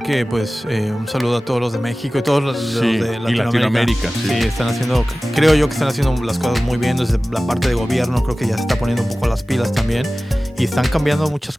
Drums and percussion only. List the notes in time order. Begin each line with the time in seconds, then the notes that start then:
0.13 finger snap
1.20 finger snap
2.27 finger snap
3.88 kick, crash, shaker
4.02 closed hi-hat, shaker
4.15 open hi-hat, shaker
4.29 closed hi-hat, shaker
4.41 kick, snare, clap, shaker
4.56 closed hi-hat, shaker
4.68 open hi-hat, shaker
4.83 closed hi-hat, shaker
4.95 kick, shaker
5.10 closed hi-hat, shaker
5.22 open hi-hat, shaker
5.36 closed hi-hat, shaker
5.48 kick, snare, clap, shaker
5.63 closed hi-hat, shaker
5.76 open hi-hat, shaker
5.90 closed hi-hat, shaker
6.02 kick, shaker
6.17 closed hi-hat, shaker
6.29 open hi-hat, shaker
6.43 closed hi-hat, shaker
6.56 kick, snare, clap, shaker
6.70 closed hi-hat, shaker
6.83 open hi-hat, shaker
6.97 closed hi-hat, shaker
7.09 kick, shaker
7.24 closed hi-hat, shaker
7.36 open hi-hat, shaker
7.51 closed hi-hat, shaker
7.63 kick, snare, clap, shaker
7.77 closed hi-hat, shaker
7.90 open hi-hat, shaker
8.04 closed hi-hat, shaker
8.17 kick, shaker
8.31 closed hi-hat, shaker
8.43 open hi-hat, shaker
8.58 closed hi-hat, shaker
8.70 kick, snare, clap, shaker
8.84 closed hi-hat, shaker
8.97 open hi-hat, shaker
9.11 closed hi-hat, shaker
9.24 kick, shaker
9.38 closed hi-hat, shaker
9.50 open hi-hat, shaker
9.65 closed hi-hat, shaker
9.77 kick, snare, clap, shaker
9.91 closed hi-hat, shaker
10.04 open hi-hat, shaker
10.18 closed hi-hat, shaker
10.31 kick, shaker
10.45 closed hi-hat, shaker
10.58 open hi-hat, shaker
10.72 closed hi-hat, shaker
10.84 kick, snare, clap, shaker
10.99 closed hi-hat, shaker
11.11 open hi-hat, shaker
11.26 closed hi-hat, shaker